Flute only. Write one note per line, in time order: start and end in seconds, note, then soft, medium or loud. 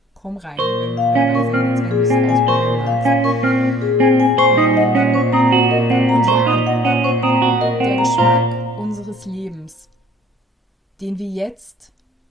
0.59 0.66 C#6 medium
1.16 1.23 G#5 medium
1.35 1.42 C#6 medium
1.53 1.61 F6 soft
2.11 2.18 G#5 medium
2.49 2.56 C#6 medium
3.05 3.12 G#5 medium
3.25 3.32 C#6 medium
3.44 3.51 F6 medium
4.01 4.08 G#5 medium
4.38 4.46 C#6 medium
4.58 4.65 D#6 medium
4.76 4.83 D#5 medium
4.95 5.03 F#5 medium
5.15 5.22 C#6 medium
5.34 5.41 D#6 medium
5.71 5.78 D#5 medium
5.91 5.98 F#5 medium
6.28 6.35 C#6 medium
6.48 6.55 D#6 medium
6.66 6.74 D#5 medium
6.85 6.92 F#5 medium
7.04 7.11 C#6 medium
7.23 7.30 D#6 medium
7.61 7.68 D#5 medium
7.80 7.87 F#5 medium
8.18 8.36 A#5 medium